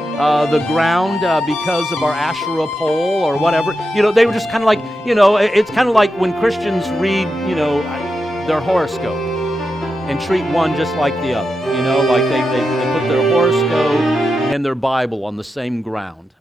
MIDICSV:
0, 0, Header, 1, 5, 480
1, 0, Start_track
1, 0, Key_signature, -1, "major"
1, 0, Tempo, 456969
1, 629, Time_signature, 3, 2, 24, 8
1, 3993, Tempo, 469116
1, 7353, Tempo, 456274
1, 15181, End_track
2, 0, Start_track
2, 0, Title_t, "Violin"
2, 0, Program_c, 0, 40
2, 0, Note_on_c, 0, 72, 59
2, 139, Note_on_c, 0, 74, 66
2, 155, Note_off_c, 0, 72, 0
2, 373, Note_off_c, 0, 74, 0
2, 380, Note_on_c, 0, 77, 68
2, 628, Note_on_c, 0, 79, 78
2, 643, Note_off_c, 0, 77, 0
2, 867, Note_off_c, 0, 79, 0
2, 874, Note_on_c, 0, 81, 69
2, 958, Note_off_c, 0, 81, 0
2, 1107, Note_on_c, 0, 82, 77
2, 1576, Note_off_c, 0, 82, 0
2, 1587, Note_on_c, 0, 86, 81
2, 2065, Note_on_c, 0, 84, 83
2, 2081, Note_off_c, 0, 86, 0
2, 2775, Note_off_c, 0, 84, 0
2, 2782, Note_on_c, 0, 84, 72
2, 3020, Note_on_c, 0, 79, 71
2, 3036, Note_off_c, 0, 84, 0
2, 3499, Note_off_c, 0, 79, 0
2, 3506, Note_on_c, 0, 81, 82
2, 3981, Note_off_c, 0, 81, 0
2, 3993, Note_on_c, 0, 79, 62
2, 4458, Note_off_c, 0, 79, 0
2, 4471, Note_on_c, 0, 77, 62
2, 4941, Note_off_c, 0, 77, 0
2, 4963, Note_on_c, 0, 72, 55
2, 5908, Note_off_c, 0, 72, 0
2, 6408, Note_on_c, 0, 69, 43
2, 6645, Note_on_c, 0, 70, 43
2, 6660, Note_off_c, 0, 69, 0
2, 6872, Note_off_c, 0, 70, 0
2, 6878, Note_on_c, 0, 69, 38
2, 7341, Note_off_c, 0, 69, 0
2, 7357, Note_on_c, 0, 69, 38
2, 7832, Note_on_c, 0, 70, 43
2, 7848, Note_off_c, 0, 69, 0
2, 8059, Note_off_c, 0, 70, 0
2, 8066, Note_on_c, 0, 72, 45
2, 8306, Note_on_c, 0, 74, 39
2, 8322, Note_off_c, 0, 72, 0
2, 8787, Note_on_c, 0, 70, 41
2, 8802, Note_off_c, 0, 74, 0
2, 9270, Note_on_c, 0, 72, 47
2, 9286, Note_off_c, 0, 70, 0
2, 10713, Note_off_c, 0, 72, 0
2, 10719, Note_on_c, 0, 74, 52
2, 10803, Note_off_c, 0, 74, 0
2, 10948, Note_on_c, 0, 72, 53
2, 11178, Note_off_c, 0, 72, 0
2, 11184, Note_on_c, 0, 72, 47
2, 11663, Note_on_c, 0, 69, 51
2, 11678, Note_off_c, 0, 72, 0
2, 12143, Note_off_c, 0, 69, 0
2, 12376, Note_on_c, 0, 75, 51
2, 12849, Note_off_c, 0, 75, 0
2, 12862, Note_on_c, 0, 75, 46
2, 13098, Note_off_c, 0, 75, 0
2, 13102, Note_on_c, 0, 78, 53
2, 13337, Note_off_c, 0, 78, 0
2, 13343, Note_on_c, 0, 78, 50
2, 13583, Note_off_c, 0, 78, 0
2, 13832, Note_on_c, 0, 79, 51
2, 14301, Note_off_c, 0, 79, 0
2, 14306, Note_on_c, 0, 79, 45
2, 14777, Note_off_c, 0, 79, 0
2, 14782, Note_on_c, 0, 79, 50
2, 15020, Note_off_c, 0, 79, 0
2, 15028, Note_on_c, 0, 79, 58
2, 15181, Note_off_c, 0, 79, 0
2, 15181, End_track
3, 0, Start_track
3, 0, Title_t, "Violin"
3, 0, Program_c, 1, 40
3, 0, Note_on_c, 1, 70, 39
3, 589, Note_off_c, 1, 70, 0
3, 1115, Note_on_c, 1, 67, 52
3, 1468, Note_off_c, 1, 67, 0
3, 1587, Note_on_c, 1, 67, 55
3, 1944, Note_off_c, 1, 67, 0
3, 2542, Note_on_c, 1, 70, 51
3, 2901, Note_off_c, 1, 70, 0
3, 3022, Note_on_c, 1, 70, 52
3, 3382, Note_off_c, 1, 70, 0
3, 3984, Note_on_c, 1, 69, 51
3, 4342, Note_off_c, 1, 69, 0
3, 4474, Note_on_c, 1, 67, 47
3, 4829, Note_off_c, 1, 67, 0
3, 5443, Note_on_c, 1, 69, 46
3, 5778, Note_off_c, 1, 69, 0
3, 5816, Note_on_c, 1, 70, 42
3, 5861, Note_off_c, 1, 70, 0
3, 5922, Note_on_c, 1, 69, 42
3, 6004, Note_off_c, 1, 69, 0
3, 6161, Note_on_c, 1, 67, 41
3, 6398, Note_off_c, 1, 67, 0
3, 6873, Note_on_c, 1, 74, 48
3, 7348, Note_on_c, 1, 72, 42
3, 7363, Note_off_c, 1, 74, 0
3, 7815, Note_off_c, 1, 72, 0
3, 7821, Note_on_c, 1, 70, 49
3, 9239, Note_off_c, 1, 70, 0
3, 9266, Note_on_c, 1, 72, 48
3, 9751, Note_on_c, 1, 70, 48
3, 9767, Note_off_c, 1, 72, 0
3, 10234, Note_on_c, 1, 67, 46
3, 10250, Note_off_c, 1, 70, 0
3, 10705, Note_off_c, 1, 67, 0
3, 10711, Note_on_c, 1, 69, 48
3, 11182, Note_on_c, 1, 72, 58
3, 11198, Note_off_c, 1, 69, 0
3, 11666, Note_off_c, 1, 72, 0
3, 11674, Note_on_c, 1, 74, 64
3, 12127, Note_on_c, 1, 75, 64
3, 12142, Note_off_c, 1, 74, 0
3, 13083, Note_on_c, 1, 72, 67
3, 13099, Note_off_c, 1, 75, 0
3, 13574, Note_off_c, 1, 72, 0
3, 13580, Note_on_c, 1, 74, 64
3, 14056, Note_off_c, 1, 74, 0
3, 14066, Note_on_c, 1, 70, 64
3, 14557, Note_on_c, 1, 67, 61
3, 14573, Note_off_c, 1, 70, 0
3, 15017, Note_off_c, 1, 67, 0
3, 15023, Note_on_c, 1, 67, 55
3, 15181, Note_off_c, 1, 67, 0
3, 15181, End_track
4, 0, Start_track
4, 0, Title_t, "Viola"
4, 0, Program_c, 2, 41
4, 31, Note_on_c, 2, 58, 47
4, 152, Note_on_c, 2, 62, 47
4, 168, Note_off_c, 2, 58, 0
4, 271, Note_on_c, 2, 65, 48
4, 286, Note_off_c, 2, 62, 0
4, 389, Note_on_c, 2, 62, 44
4, 405, Note_off_c, 2, 65, 0
4, 507, Note_on_c, 2, 58, 44
4, 522, Note_off_c, 2, 62, 0
4, 628, Note_off_c, 2, 58, 0
4, 1101, Note_on_c, 2, 65, 52
4, 1460, Note_off_c, 2, 65, 0
4, 1582, Note_on_c, 2, 65, 54
4, 1942, Note_off_c, 2, 65, 0
4, 2534, Note_on_c, 2, 64, 55
4, 2896, Note_off_c, 2, 64, 0
4, 3015, Note_on_c, 2, 64, 50
4, 3378, Note_off_c, 2, 64, 0
4, 3984, Note_on_c, 2, 65, 47
4, 4341, Note_off_c, 2, 65, 0
4, 4458, Note_on_c, 2, 62, 44
4, 4820, Note_off_c, 2, 62, 0
4, 5433, Note_on_c, 2, 65, 35
4, 5795, Note_off_c, 2, 65, 0
4, 5919, Note_on_c, 2, 64, 41
4, 6145, Note_off_c, 2, 64, 0
4, 6156, Note_on_c, 2, 67, 54
4, 6384, Note_off_c, 2, 67, 0
4, 6398, Note_on_c, 2, 65, 57
4, 7108, Note_on_c, 2, 60, 49
4, 7123, Note_off_c, 2, 65, 0
4, 7342, Note_on_c, 2, 62, 54
4, 7358, Note_off_c, 2, 60, 0
4, 7578, Note_off_c, 2, 62, 0
4, 7584, Note_on_c, 2, 60, 55
4, 7819, Note_on_c, 2, 62, 54
4, 7835, Note_off_c, 2, 60, 0
4, 8317, Note_on_c, 2, 65, 52
4, 8333, Note_off_c, 2, 62, 0
4, 8796, Note_off_c, 2, 65, 0
4, 9031, Note_on_c, 2, 69, 57
4, 9115, Note_off_c, 2, 69, 0
4, 9274, Note_on_c, 2, 67, 51
4, 9343, Note_on_c, 2, 65, 48
4, 9358, Note_off_c, 2, 67, 0
4, 9413, Note_on_c, 2, 67, 55
4, 9429, Note_off_c, 2, 65, 0
4, 9982, Note_off_c, 2, 67, 0
4, 9989, Note_on_c, 2, 62, 53
4, 10073, Note_off_c, 2, 62, 0
4, 10223, Note_on_c, 2, 64, 50
4, 10307, Note_off_c, 2, 64, 0
4, 10464, Note_on_c, 2, 62, 56
4, 10699, Note_off_c, 2, 62, 0
4, 10706, Note_on_c, 2, 65, 63
4, 10779, Note_on_c, 2, 64, 52
4, 10795, Note_off_c, 2, 65, 0
4, 10852, Note_on_c, 2, 65, 67
4, 10868, Note_off_c, 2, 64, 0
4, 11179, Note_on_c, 2, 69, 62
4, 11195, Note_off_c, 2, 65, 0
4, 11664, Note_off_c, 2, 69, 0
4, 12141, Note_on_c, 2, 67, 85
4, 12853, Note_on_c, 2, 62, 73
4, 12869, Note_off_c, 2, 67, 0
4, 13100, Note_on_c, 2, 63, 64
4, 13116, Note_off_c, 2, 62, 0
4, 13330, Note_off_c, 2, 63, 0
4, 13337, Note_on_c, 2, 62, 80
4, 13576, Note_on_c, 2, 67, 85
4, 13592, Note_off_c, 2, 62, 0
4, 14303, Note_off_c, 2, 67, 0
4, 14311, Note_on_c, 2, 62, 73
4, 14539, Note_on_c, 2, 63, 82
4, 14555, Note_off_c, 2, 62, 0
4, 14779, Note_on_c, 2, 65, 77
4, 14794, Note_off_c, 2, 63, 0
4, 15016, Note_on_c, 2, 63, 71
4, 15032, Note_off_c, 2, 65, 0
4, 15181, Note_off_c, 2, 63, 0
4, 15181, End_track
5, 0, Start_track
5, 0, Title_t, "Cello"
5, 0, Program_c, 3, 42
5, 640, Note_on_c, 3, 46, 58
5, 1012, Note_off_c, 3, 46, 0
5, 2064, Note_on_c, 3, 48, 58
5, 2445, Note_off_c, 3, 48, 0
5, 3513, Note_on_c, 3, 50, 55
5, 3893, Note_off_c, 3, 50, 0
5, 4469, Note_on_c, 3, 46, 47
5, 4849, Note_off_c, 3, 46, 0
5, 4945, Note_on_c, 3, 48, 47
5, 5333, Note_off_c, 3, 48, 0
5, 5926, Note_on_c, 3, 48, 42
5, 6307, Note_off_c, 3, 48, 0
5, 6407, Note_on_c, 3, 41, 39
5, 9233, Note_off_c, 3, 41, 0
5, 9271, Note_on_c, 3, 40, 45
5, 10687, Note_off_c, 3, 40, 0
5, 10714, Note_on_c, 3, 41, 49
5, 12118, Note_off_c, 3, 41, 0
5, 12151, Note_on_c, 3, 48, 61
5, 12569, Note_off_c, 3, 48, 0
5, 12622, Note_on_c, 3, 48, 56
5, 13046, Note_off_c, 3, 48, 0
5, 13106, Note_on_c, 3, 48, 62
5, 13534, Note_off_c, 3, 48, 0
5, 13586, Note_on_c, 3, 46, 57
5, 14012, Note_off_c, 3, 46, 0
5, 14064, Note_on_c, 3, 46, 61
5, 14490, Note_off_c, 3, 46, 0
5, 14545, Note_on_c, 3, 46, 58
5, 14969, Note_off_c, 3, 46, 0
5, 15024, Note_on_c, 3, 48, 57
5, 15181, Note_off_c, 3, 48, 0
5, 15181, End_track
0, 0, End_of_file